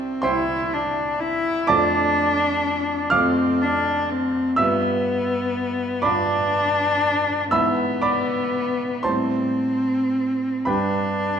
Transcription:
0.00 0.19 C2 soft
0.00 0.19 G3 soft
0.00 0.19 C4 soft
0.00 0.25 C4 medium
0.00 0.19 E4 soft
0.00 0.19 G4 medium
0.00 0.19 E5 medium
0.00 0.21 G5 medium
0.22 1.66 C2 soft
0.22 1.66 G3 soft
0.22 1.66 C4 soft
0.22 0.75 E4 medium
0.22 1.66 E4 soft
0.22 1.65 C5 medium
0.22 1.65 G5 medium
0.22 1.69 C6 medium
0.73 1.22 D4 medium
1.20 1.72 E4 medium
1.67 3.09 F2 soft
1.67 3.09 A3 soft
1.67 3.09 C4 soft
1.67 3.13 D4 medium
1.67 3.09 F4 soft
1.67 3.08 D5 medium
1.67 3.08 A5 medium
1.67 3.10 D6 loud
3.10 4.55 F2 medium
3.10 4.55 A3 soft
3.10 4.55 C4 soft
3.10 3.63 C4 medium
3.10 4.55 F4 soft
3.10 4.54 F5 medium
3.10 4.55 D6 medium
3.10 4.58 F6 loud
3.62 4.11 D4 medium
4.10 4.58 C4 medium
4.56 6.00 G2 medium
4.56 6.00 G3 soft
4.56 6.06 B3 medium
4.56 6.00 B3 soft
4.56 6.00 F4 soft
4.56 6.00 E5 medium
4.56 6.03 E6 medium
6.02 7.49 G2 soft
6.02 7.50 G3 soft
6.02 7.49 B3 soft
6.02 7.51 D4 medium
6.02 7.50 F4 soft
6.02 7.49 D5 medium
6.02 7.49 B5 medium
6.02 7.53 D6 medium
7.51 9.01 G#2 soft
7.51 9.01 E3 soft
7.51 9.06 B3 medium
7.51 9.02 B3 soft
7.51 9.01 E4 soft
7.51 8.00 E5 medium
7.51 8.00 B5 medium
7.51 8.03 E6 loud
8.02 9.01 D5 medium
8.02 9.01 B5 medium
8.02 9.05 D6 medium
9.03 10.62 A2 soft
9.03 10.63 G3 soft
9.03 10.68 C4 medium
9.03 10.63 C4 soft
9.03 10.63 E4 soft
9.03 10.62 C5 medium
9.03 10.62 A5 medium
9.03 10.66 C6 medium
10.65 11.39 G2 soft
10.65 11.39 G3 soft
10.65 11.39 D4 medium
10.65 11.39 D4 soft
10.65 11.39 G4 soft
10.65 11.39 B4 medium
10.65 11.39 G5 medium
10.65 11.39 B5 medium

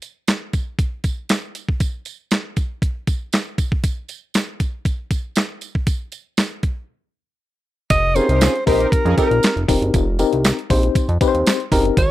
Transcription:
0.02 closed hi-hat medium
0.02 tambourine soft
0.28 snare loud
0.28 clap medium
0.28 closed hi-hat medium
0.28 tambourine medium
0.53 kick medium
0.53 closed hi-hat medium
0.53 tambourine soft
0.79 kick loud
0.79 closed hi-hat medium
0.79 tambourine soft
1.04 kick medium
1.04 closed hi-hat medium
1.04 tambourine soft
1.29 snare loud
1.29 clap medium
1.29 closed hi-hat medium
1.29 tambourine medium
1.55 closed hi-hat medium
1.55 tambourine medium
1.69 kick medium
1.80 kick medium
1.80 closed hi-hat medium
1.80 tambourine medium
2.05 closed hi-hat medium
2.05 tambourine medium
2.31 snare loud
2.31 clap medium
2.31 closed hi-hat medium
2.31 tambourine medium
2.56 kick medium
2.56 closed hi-hat medium
2.56 tambourine soft
2.82 kick loud
2.82 closed hi-hat medium
3.07 kick medium
3.07 closed hi-hat medium
3.07 tambourine soft
3.33 snare loud
3.33 clap medium
3.33 closed hi-hat loud
3.33 tambourine medium
3.58 kick loud
3.58 closed hi-hat medium
3.58 tambourine medium
3.72 kick medium
3.84 kick loud
3.84 closed hi-hat medium
3.84 tambourine soft
4.08 closed hi-hat medium
4.08 tambourine medium
4.34 snare loud
4.34 clap medium
4.34 closed hi-hat medium
4.34 tambourine medium
4.60 kick medium
4.60 closed hi-hat medium
4.60 tambourine soft
4.85 kick loud
4.85 closed hi-hat medium
4.85 tambourine soft
5.11 kick medium
5.11 closed hi-hat medium
5.11 tambourine soft
5.36 snare loud
5.36 clap medium
5.36 closed hi-hat medium
5.36 tambourine medium
5.61 closed hi-hat medium
5.61 tambourine medium
5.75 kick medium
5.87 kick loud
5.87 closed hi-hat medium
5.87 tambourine medium
6.12 closed hi-hat medium
6.12 tambourine medium
6.37 snare loud
6.37 clap medium
6.37 closed hi-hat medium
6.37 tambourine medium
6.63 kick medium
6.63 closed hi-hat medium
7.90 8.20 F1 loud
7.90 8.17 D#5 loud
7.90 kick loud
7.90 closed hi-hat loud
7.90 tambourine medium
8.15 8.53 C4 loud
8.15 8.27 C#4 medium
8.15 8.53 D#4 medium
8.15 8.27 F4 medium
8.15 8.53 G4 medium
8.15 8.27 G#4 medium
8.15 8.54 A#4 loud
8.15 8.66 C5 loud
8.15 closed hi-hat medium
8.15 tambourine medium
8.29 8.49 C2 medium
8.29 8.39 D#4 medium
8.29 8.39 G4 medium
8.29 8.39 A#4 medium
8.29 closed hi-hat medium
8.41 8.52 C#4 medium
8.41 8.52 F4 medium
8.41 8.52 G#4 loud
8.41 snare loud
8.41 clap medium
8.41 closed hi-hat medium
8.41 tambourine loud
8.56 closed hi-hat soft
8.66 8.87 A#1 loud
8.66 9.04 C4 medium
8.66 8.87 D#4 loud
8.66 9.04 D#4 medium
8.66 8.87 G4 loud
8.66 9.04 G4 medium
8.66 8.87 A#4 loud
8.66 9.04 A#4 medium
8.66 8.93 C5 loud
8.66 kick loud
8.66 open hi-hat medium
8.80 closed hi-hat medium
8.92 8.97 F2 soft
8.92 9.17 A#4 medium
8.92 kick loud
8.92 closed hi-hat medium
9.05 9.15 F2 loud
9.05 9.15 C#4 medium
9.05 9.15 F4 medium
9.05 9.15 G#4 loud
9.05 closed hi-hat soft
9.17 9.55 C4 medium
9.17 9.28 D#4 loud
9.17 9.55 D#4 medium
9.17 9.28 G4 medium
9.17 9.55 G4 medium
9.17 9.28 A#4 loud
9.17 9.55 A#4 loud
9.17 9.65 A#4 medium
9.17 kick medium
9.17 closed hi-hat medium
9.17 tambourine medium
9.31 9.40 A#1 medium
9.31 closed hi-hat soft
9.43 snare loud
9.43 clap medium
9.43 closed hi-hat loud
9.43 tambourine medium
9.56 9.66 F1 medium
9.56 closed hi-hat soft
9.68 9.79 F1 loud
9.68 10.06 C4 medium
9.68 10.06 D#4 medium
9.68 10.06 G4 medium
9.68 10.06 A#4 loud
9.68 kick loud
9.68 open hi-hat medium
9.68 tambourine medium
9.81 9.91 F#1 medium
9.81 closed hi-hat medium
9.94 10.24 F1 loud
9.94 kick loud
9.94 closed hi-hat loud
9.94 tambourine medium
10.19 10.57 C4 loud
10.19 10.57 D#4 loud
10.19 10.57 G4 medium
10.19 10.57 A#4 loud
10.19 closed hi-hat medium
10.19 tambourine medium
10.33 10.52 C2 medium
10.33 closed hi-hat medium
10.44 snare loud
10.44 clap medium
10.44 closed hi-hat medium
10.44 tambourine medium
10.59 closed hi-hat soft
10.70 10.90 A#1 loud
10.70 11.07 C4 medium
10.70 11.08 D#4 medium
10.70 11.08 G4 medium
10.70 11.08 C5 loud
10.70 kick loud
10.70 open hi-hat medium
10.70 tambourine soft
10.83 closed hi-hat medium
10.95 11.01 F2 soft
10.95 kick loud
10.95 closed hi-hat medium
10.95 tambourine soft
11.09 11.18 F2 loud
11.09 closed hi-hat soft
11.21 11.58 C4 loud
11.21 11.58 D#4 loud
11.21 11.59 G4 loud
11.21 11.28 B4 loud
11.21 kick loud
11.21 closed hi-hat medium
11.21 tambourine medium
11.28 11.62 C5 loud
11.34 11.44 D#2 loud
11.34 closed hi-hat medium
11.47 snare loud
11.47 clap loud
11.47 closed hi-hat medium
11.47 tambourine medium
11.60 closed hi-hat soft
11.71 11.91 F#1 loud
11.71 11.97 C4 medium
11.71 11.97 D#4 medium
11.71 11.97 G4 medium
11.71 11.97 A#4 loud
11.71 kick loud
11.71 open hi-hat medium
11.71 tambourine medium
11.85 closed hi-hat soft
11.97 12.10 G#1 loud
11.97 12.10 C#5 loud
11.97 kick loud
11.97 closed hi-hat medium
11.97 tambourine medium

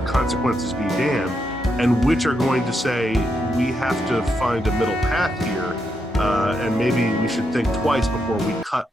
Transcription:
0.00 0.11 F#1 medium
0.00 0.11 F#2 medium
0.00 0.14 F#2 medium
0.00 0.22 E3 medium
0.00 0.14 F#3 medium
0.00 0.22 A#3 medium
0.00 0.17 E4 medium
0.00 0.22 E4 medium
0.00 0.14 F#4 medium
0.00 0.16 A#4 medium
0.00 0.12 C#5 medium
0.13 3.11 B1 medium
0.13 1.64 B2 medium
0.13 3.11 B2 medium
0.13 1.61 E3 medium
0.13 0.86 F#3 medium
0.13 0.68 B3 medium
0.13 0.86 C#4 medium
0.13 1.61 E4 medium
0.13 0.51 F#4 medium
0.13 0.87 B4 loud
0.13 kick loud
0.13 closed hi-hat medium
0.52 1.08 F#4 medium
0.52 closed hi-hat medium
0.72 1.24 D4 loud
0.89 2.40 F#3 medium
0.89 1.61 F#3 medium
0.89 1.62 B4 medium
0.89 1.62 C#5 medium
0.89 snare loud
0.89 closed hi-hat medium
1.08 1.65 F#4 medium
1.27 1.83 B3 medium
1.27 1.67 C#4 medium
1.27 closed hi-hat medium
1.46 2.20 C#4 medium
1.64 3.14 B2 medium
1.64 2.36 F#3 medium
1.64 2.77 B3 loud
1.64 2.36 C#4 medium
1.64 2.02 F#4 medium
1.64 2.37 F#4 medium
1.64 kick medium
1.64 closed hi-hat medium
1.83 2.75 B3 medium
1.83 closed hi-hat medium
2.02 2.76 F#3 medium
2.02 2.76 F#4 medium
2.02 2.57 F#4 medium
2.02 kick medium
2.02 closed hi-hat medium
2.21 2.94 C#4 medium
2.40 3.11 F#3 medium
2.40 3.73 F#3 medium
2.40 3.11 C#4 medium
2.40 3.12 B4 medium
2.40 snare loud
2.40 closed hi-hat medium
2.58 3.14 F#4 medium
2.76 3.32 B3 medium
2.76 closed hi-hat medium
2.95 3.22 C#4 medium
3.14 6.11 E2 medium
3.14 4.64 E3 medium
3.14 4.25 E3 medium
3.14 3.74 B3 medium
3.14 3.86 E4 medium
3.14 4.26 E4 medium
3.14 3.51 F#4 medium
3.14 3.86 F#4 medium
3.14 3.87 G4 medium
3.14 kick loud
3.14 closed hi-hat medium
3.33 4.25 B3 medium
3.52 4.06 F#4 medium
3.52 closed hi-hat medium
3.70 4.27 D4 loud
3.70 4.44 E4 medium
3.89 5.38 G3 medium
3.89 4.61 E4 medium
3.89 4.61 F#4 medium
3.89 4.62 G4 medium
3.89 snare loud
3.89 closed hi-hat medium
4.07 4.64 F#4 medium
4.26 4.82 B3 medium
4.26 4.44 E4 medium
4.26 kick medium
4.26 closed hi-hat medium
4.45 5.20 E4 medium
4.64 5.75 D3 medium
4.64 6.37 E3 medium
4.64 5.36 F#3 medium
4.64 5.75 D4 medium
4.64 5.36 E4 medium
4.64 5.01 F#4 medium
4.64 5.74 F#4 loud
4.64 5.37 F#4 medium
4.64 kick medium
4.64 closed hi-hat medium
4.83 5.76 B3 medium
4.83 closed hi-hat medium
5.02 5.58 F#4 medium
5.02 kick medium
5.02 closed hi-hat medium
5.21 5.96 E4 medium
5.39 6.22 G3 medium
5.39 6.11 G3 medium
5.39 6.11 E4 medium
5.39 6.11 F#4 medium
5.39 snare loud
5.39 closed hi-hat medium
5.59 6.16 F#4 medium
5.77 6.22 B3 medium
5.77 closed hi-hat medium
5.97 6.37 E4 medium
6.14 8.63 F#1 medium
6.14 8.63 F#2 medium
6.14 7.63 F#2 medium
6.14 8.63 C#3 medium
6.14 6.86 F#3 medium
6.14 6.74 A#3 medium
6.14 8.63 C#4 medium
6.14 6.86 E4 medium
6.14 6.52 F#4 medium
6.14 6.87 A#4 loud
6.14 kick loud
6.14 closed hi-hat medium
6.34 7.27 A#3 medium
6.52 7.07 F#4 medium
6.52 closed hi-hat medium
6.71 7.30 C#4 loud
6.71 closed hi-hat soft
6.89 8.37 E3 medium
6.89 7.61 F#3 medium
6.89 7.61 E4 medium
6.89 7.61 A#4 medium
6.89 snare medium
6.89 closed hi-hat medium
7.08 7.64 F#4 medium
7.28 7.65 B3 medium
7.28 closed hi-hat medium
7.45 8.20 C#4 medium
7.64 8.63 F#2 medium
7.64 8.36 F#3 medium
7.64 8.63 A#3 loud
7.64 8.36 E4 medium
7.64 8.02 F#4 medium
7.64 8.37 C#5 medium
7.64 kick medium
7.64 closed hi-hat medium
7.83 8.63 A#3 medium
7.83 closed hi-hat medium
8.02 8.57 F#4 medium
8.02 kick medium
8.02 closed hi-hat medium
8.38 8.63 E3 medium
8.38 8.63 F#3 medium
8.38 8.63 E4 medium
8.38 8.63 A#4 medium
8.38 snare loud
8.38 closed hi-hat medium
8.58 8.63 F#4 medium

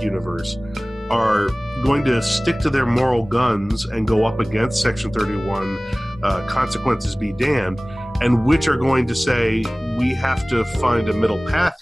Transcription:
0.00 0.34 A1 medium
0.00 1.81 A2 medium
0.00 1.82 G3 medium
0.00 1.83 B4 medium
0.00 1.84 D5 medium
0.00 closed hi-hat soft
0.39 1.13 A1 medium
0.39 closed hi-hat soft
0.75 1.15 A4 medium
0.75 cross-stick medium
0.75 closed hi-hat medium
1.11 1.46 G1 medium
1.11 1.52 B4 medium
1.11 closed hi-hat soft
1.48 1.82 A#1 medium
1.48 1.89 D5 medium
1.48 kick medium
1.48 closed hi-hat soft
1.83 2.56 A1 medium
1.83 4.03 A2 medium
1.83 4.04 G3 medium
1.83 4.04 B4 medium
1.83 kick medium
1.83 closed hi-hat medium
1.88 1.94 C#5 soft
1.88 2.70 E5 medium
1.95 4.09 D5 medium
2.22 closed hi-hat soft
2.60 3.68 G1 medium
2.60 kick medium
2.60 closed hi-hat soft
2.96 cross-stick medium
2.96 closed hi-hat medium
3.33 closed hi-hat soft
3.70 4.05 A#1 medium
3.70 kick medium
3.70 closed hi-hat soft
4.05 4.78 A1 medium
4.05 6.25 A2 medium
4.05 6.26 G3 medium
4.05 6.27 B4 medium
4.05 kick loud
4.05 closed hi-hat medium
4.11 4.16 C#5 medium
4.17 6.31 D5 medium
4.44 closed hi-hat soft
4.83 5.57 A1 medium
4.83 closed hi-hat soft
5.19 cross-stick medium
5.19 closed hi-hat medium
5.23 5.56 A4 medium
5.55 5.90 G1 medium
5.55 closed hi-hat soft
5.60 5.93 B4 medium
5.93 6.27 A#1 medium
5.93 6.12 D5 medium
5.93 kick medium
5.93 closed hi-hat soft
6.28 7.01 A1 medium
6.28 8.47 A2 medium
6.28 8.48 G3 soft
6.28 8.49 B4 medium
6.28 kick medium
6.28 closed hi-hat medium
6.33 7.11 D5 medium
6.33 7.77 E5 medium
6.67 closed hi-hat soft
7.05 8.12 G1 medium
7.05 kick medium
7.05 closed hi-hat soft
7.41 cross-stick medium
7.41 closed hi-hat medium
7.78 8.13 E5 medium
7.78 7.96 D6 medium
7.78 closed hi-hat soft
7.97 8.32 B5 medium
8.15 8.49 F#1 medium
8.15 8.33 G5 medium
8.15 kick medium
8.15 closed hi-hat soft
8.34 8.69 G5 soft
8.50 9.23 F1 medium
8.50 10.70 F3 medium
8.50 10.70 D#4 medium
8.50 10.71 G4 medium
8.50 kick loud
8.50 closed hi-hat medium
8.56 10.73 A#4 medium
8.89 closed hi-hat soft
9.27 9.98 G1 medium
9.27 closed hi-hat soft
9.63 9.73 A#4 medium
9.63 9.75 C5 medium
9.63 10.05 D#5 medium
9.63 cross-stick medium
9.63 closed hi-hat medium
9.99 10.35 F1 medium
9.99 closed hi-hat soft
10.04 10.43 G5 medium
10.37 10.71 F#1 medium
10.37 kick medium
10.37 closed hi-hat soft
10.41 10.76 F5 medium
10.73 11.45 F1 loud
10.73 11.68 F3 medium
10.73 11.68 D#4 medium
10.73 11.68 G4 medium
10.73 kick medium
10.73 closed hi-hat medium
10.78 11.68 A4 medium
10.78 11.68 D#5 medium
11.11 closed hi-hat soft
11.49 11.68 F1 medium
11.49 kick medium
11.49 closed hi-hat soft

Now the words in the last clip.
universe, are going to stick to their moral guns and go up against Section 31, uh, consequences be damned, and which are going to say, we have to find a middle path